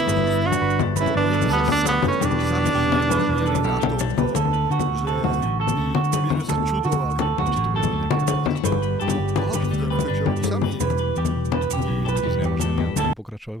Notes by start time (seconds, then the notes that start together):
Already playing: B3 E4
0.07 G1 G3 B4, high conga, maracas
0.17 low conga
0.26 D4, low conga, maracas
0.44 D4 F#4
0.52 high conga, low conga, maracas
0.61 G1 B4
0.70 maracas
0.79 D4, low conga, maracas
0.96 B4, high conga, maracas
1.00 C#4 E4
1.06 low conga, maracas
1.14 G1 G3 B3 D4
1.33 A4 B4, low conga, maracas
1.42 high conga, low conga, maracas
1.50 D2 G3 B3 A4 B4
1.67 D2 B3, low conga
1.71 B3 D4
1.85 G3 B3 D4, high conga, low conga, maracas
2.03 F#1 A3 B4, low conga, maracas
2.08 C#4
2.13 maracas
2.20 E1 E3 G4, high conga, maracas
2.24 B3 D4
2.31 low conga, maracas
2.39 B4, maracas
2.49 maracas
2.58 G4
2.66 high conga, low conga, maracas
2.74 E1 G3 G4, low conga
2.92 D4, low conga
3.02 maracas
3.10 B4, high conga, maracas
3.19 low conga, maracas
3.27 E1 E3
3.37 low conga, maracas
3.46 A4 B4, maracas
3.55 high conga, low conga, maracas
3.64 B1 G4 A4, maracas
3.73 low conga
3.80 B1 G3, low conga, maracas
3.99 D4, high conga, low conga, maracas
4.09 low conga, maracas
4.18 B1 B4, low conga, maracas
4.28 maracas
4.35 D2 D3 A4, high conga, maracas
4.45 low conga
4.53 B4, maracas
4.70 D3 A3 F#4, low conga, maracas
4.79 high conga, low conga, maracas
4.88 D2
4.98 maracas
5.06 A2 A4 B4, maracas
5.23 D2 F#4, high conga, low conga
5.31 low conga, maracas
5.40 A1 D3, low conga, maracas
5.60 A4
5.67 high conga, low conga, maracas
5.77 D2 A3 F#4
5.95 D3 F#4, low conga
6.04 maracas
6.13 A2 B4, high conga, maracas
6.30 F#4, low conga
6.40 maracas
6.49 D2 A4, muted clean electric guitar stroke, high conga, maracas
6.58 low conga
6.67 maracas
6.84 D3 F#4, muted clean electric guitar stroke, low conga, maracas
6.92 high conga, low conga, maracas
7.03 D2
7.10 maracas
7.19 A2 A4 B4, low conga, maracas
7.38 D2 F#4, high conga, low conga
7.46 low conga, maracas
7.56 A1 D3, low conga, maracas
7.76 A4
7.83 high conga, low conga, maracas
7.92 D2 A3
8.11 D3 F#4, low conga
8.19 maracas
8.27 A2 B4, high conga, maracas
8.45 E4, low conga
8.55 F#4, maracas
8.64 G1 G3 B4, high conga, maracas
8.72 low conga
8.82 B4, maracas
8.99 G2 D4 G4 A4, low conga, maracas
9.08 B4, high conga, low conga, maracas
9.18 G1
9.28 maracas
9.36 D3 B4 D5, low conga, maracas
9.53 G1 G4 B4, high conga, low conga, maracas
9.63 low conga, maracas
9.71 D2 G3, low conga, maracas
9.90 B4
9.99 high conga, low conga, maracas
10.08 G1 D4 B4
10.26 G2 G4, low conga
10.36 maracas
10.43 muted clean electric guitar stroke, high conga, maracas
10.62 B4, low conga
10.71 maracas
10.80 E1 E3 B4, high conga, low conga, maracas
10.90 low conga, maracas
10.98 B4, maracas
11.08 low conga
11.16 E2 G3 G4, low conga, maracas
11.25 high conga, low conga, maracas
11.35 E1
11.45 maracas
11.52 B2 A4 B4, low conga
11.61 B4, low conga, maracas
11.70 E1 G4, maracas
11.79 low conga, maracas
11.88 B1 E3, low conga
12.05 A4 B4, high conga, maracas
12.16 B4, maracas
12.23 E1 G3 G4, high conga
12.42 E2 G4, high conga, maracas
12.60 B2 A4, low conga, maracas
12.78 G4, low conga
12.96 D2 D3 A3 E4 F#4 A4, high conga, maracas
13.05 low conga